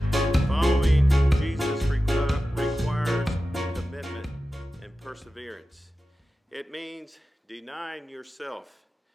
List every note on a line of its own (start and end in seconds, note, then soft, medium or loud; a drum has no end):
0.00 0.27 G#1 medium
0.12 0.25 C#4 loud
0.12 0.22 F4 medium
0.12 0.25 F4 medium
0.12 0.26 G#4 medium
0.12 0.23 G#4 loud
0.12 0.26 C#5 loud
0.12 0.23 C#5 medium
0.12 closed hi-hat loud
0.12 cabasa medium
0.34 0.76 C2 medium
0.34 kick loud
0.34 cross-stick loud
0.34 closed hi-hat medium
0.34 cabasa soft
0.62 0.74 C#4 loud
0.62 0.71 F4 medium
0.62 0.74 F4 medium
0.62 0.74 G#4 medium
0.62 0.71 G#4 medium
0.62 0.74 C#5 medium
0.62 0.72 C#5 medium
0.62 closed hi-hat medium
0.62 cabasa medium
0.82 1.25 C#2 loud
0.82 closed hi-hat medium
0.82 cabasa medium
1.10 1.23 C#4 medium
1.10 1.20 F4 medium
1.10 1.23 F4 medium
1.10 1.23 G#4 medium
1.10 1.20 G#4 loud
1.10 1.23 C#5 loud
1.10 1.21 C#5 medium
1.10 closed hi-hat medium
1.10 cabasa medium
1.31 1.74 G#1 medium
1.31 1.37 G#4 soft
1.31 1.37 C#5 soft
1.31 kick loud
1.31 cross-stick loud
1.31 closed hi-hat medium
1.31 cabasa medium
1.59 1.71 C#4 loud
1.59 1.71 F4 medium
1.59 1.68 F4 medium
1.59 1.72 G#4 medium
1.59 1.69 G#4 medium
1.59 1.72 C#5 loud
1.59 1.70 C#5 medium
1.59 closed hi-hat loud
1.59 cabasa medium
1.80 2.22 G#1 loud
1.80 closed hi-hat medium
1.80 cabasa medium
2.08 2.20 C#4 loud
2.08 2.20 F4 medium
2.08 2.17 F4 medium
2.08 2.20 G#4 medium
2.08 2.18 G#4 medium
2.08 2.21 C#5 loud
2.08 2.18 C#5 medium
2.08 closed hi-hat medium
2.08 cabasa medium
2.29 2.71 A#1 medium
2.29 kick loud
2.29 cross-stick loud
2.29 closed hi-hat medium
2.29 cabasa medium
2.56 2.69 C#4 medium
2.56 2.69 F4 medium
2.56 2.66 F4 medium
2.56 2.69 G#4 medium
2.56 2.67 G#4 medium
2.56 2.69 C#5 loud
2.56 2.67 C#5 medium
2.56 open hi-hat soft
2.56 cabasa medium
2.78 3.20 A#1 loud
2.78 closed hi-hat medium
2.78 cabasa medium
3.05 3.17 C#4 medium
3.05 3.18 F4 medium
3.05 3.15 F4 medium
3.05 3.18 A#4 medium
3.05 3.16 A#4 medium
3.05 3.18 C#5 loud
3.05 3.16 C#5 loud
3.05 closed hi-hat medium
3.05 cabasa medium
3.26 3.69 F2 medium
3.26 3.32 A#4 soft
3.26 3.32 C#5 soft
3.26 kick loud
3.26 cross-stick loud
3.26 closed hi-hat medium
3.26 cabasa medium
3.54 3.66 C#4 medium
3.54 3.66 F4 medium
3.54 3.64 F4 medium
3.54 3.67 A#4 medium
3.54 3.64 A#4 medium
3.54 3.67 C#5 loud
3.54 3.65 C#5 loud
3.54 closed hi-hat medium
3.54 cabasa medium
3.75 4.17 F2 medium
3.75 closed hi-hat medium
3.75 cabasa medium
4.03 4.15 C#4 loud
4.03 4.15 F4 medium
4.03 4.12 F4 medium
4.03 4.16 A#4 medium
4.03 4.13 A#4 medium
4.03 4.16 C#5 loud
4.03 4.14 C#5 loud
4.03 closed hi-hat loud
4.03 cabasa medium
4.24 4.66 C#2 loud
4.24 kick loud
4.24 cross-stick loud
4.24 closed hi-hat medium
4.24 cabasa soft
4.52 4.64 C#4 medium
4.52 4.61 F4 medium
4.52 4.64 F4 medium
4.52 4.64 A#4 medium
4.52 4.62 A#4 medium
4.52 4.65 C#5 loud
4.52 4.62 C#5 medium
4.52 closed hi-hat medium
4.52 cabasa medium
4.72 5.15 A#1 loud
4.72 closed hi-hat medium
4.72 cabasa medium
5.01 5.13 C#4 medium
5.01 5.10 F4 medium
5.01 5.13 F4 medium
5.01 5.13 A#4 medium
5.01 5.11 A#4 medium
5.01 5.14 C#5 loud
5.01 5.11 C#5 medium
5.01 closed hi-hat medium
5.01 cabasa medium
5.21 5.64 F2 medium
5.21 kick loud
5.21 cross-stick loud
5.21 closed hi-hat medium
5.21 cabasa medium
5.49 5.62 C#4 loud
5.49 5.59 F4 medium
5.49 5.62 F4 medium
5.49 5.62 A#4 medium
5.49 5.59 A#4 medium
5.49 5.62 C#5 loud
5.49 5.60 C#5 medium
5.49 closed hi-hat loud
5.49 cabasa medium
5.70 6.13 F2 medium
5.70 closed hi-hat medium
5.70 cabasa medium
5.98 6.10 C#4 loud
5.98 6.10 F4 medium
5.98 6.08 F4 medium
5.98 6.11 A#4 medium
5.98 6.08 A#4 medium
5.98 6.11 C#5 loud
5.98 6.09 C#5 medium
5.98 closed hi-hat medium
5.98 cabasa medium
6.19 6.61 A1 medium
6.19 kick loud
6.19 snare medium
6.19 cabasa soft
6.46 6.59 C#4 medium
6.46 6.59 F4 medium
6.46 6.56 F4 medium
6.46 6.59 A#4 medium
6.46 6.57 A#4 medium
6.46 6.59 C#5 medium
6.46 6.57 C#5 medium
6.46 snare medium
6.46 cabasa medium
6.58 snare loud